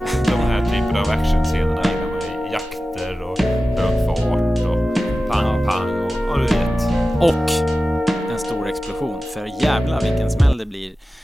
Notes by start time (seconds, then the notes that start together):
Already playing: A#3 C#4 F#4 G#4 C5 D#5 F5
0.13 C2
0.23 A#3 A#4 D5 F5, closed hi-hat
0.28 A#1 F4 G#5, snare
0.65 F#4, snare, open hi-hat
0.91 D2 A#4
1.00 D#4 A#4 C#5
1.05 D#2 F5 F#5, closed hi-hat
1.44 closed hi-hat
1.84 snare, closed hi-hat
2.21 closed hi-hat
2.59 closed hi-hat
2.98 closed hi-hat
3.36 B1 B3 F#4 A4, snare, closed hi-hat
3.40 C#5 D5 E5
3.77 A1, snare, open hi-hat
4.15 A#1 A#3 F4 G#4, closed hi-hat
4.19 C#4 G#4 C5 D#5
4.56 C5, closed hi-hat
4.95 snare, closed hi-hat
5.20 muted fingered electric bass stroke
5.33 C#2 C5, closed hi-hat
5.71 A#4, closed hi-hat
6.10 closed hi-hat
6.14 A#4
6.36 C2
6.48 A#1 A#3 A#4 D5 F#5, snare, closed hi-hat
6.52 D5 G#5
6.88 C5, snare, open hi-hat
7.14 D2 A#4
7.24 D#4 A#4 C#5, closed hi-hat
7.29 D#2 F5 F#5
7.68 closed hi-hat
8.07 snare, closed hi-hat
8.44 closed hi-hat
8.83 closed hi-hat
9.22 closed hi-hat
9.60 B1 B3 F#4 A4 C#5 D5, snare, closed hi-hat
9.64 E5
10.00 A1, snare, closed hi-hat
10.35 A#3 F4 G#4
10.40 A#1 A#4 C#5 D#5, kick, closed hi-hat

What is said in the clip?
De här typerna av actionscenerna Ja. gillar man ju. Jakter och hög fart och pang Ja. pang och ja, du vet. Och en stor explosion. För jävla vilken smäll det blir.